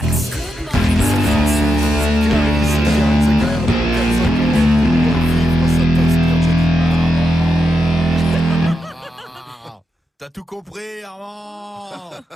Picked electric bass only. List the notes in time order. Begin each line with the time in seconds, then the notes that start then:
Already playing: E1
0.74 E1
1.00 G1
1.25 D2
2.31 D2
3.39 E1
3.68 A#1
4.25 E1
4.56 D2
4.84 E1
5.13 E1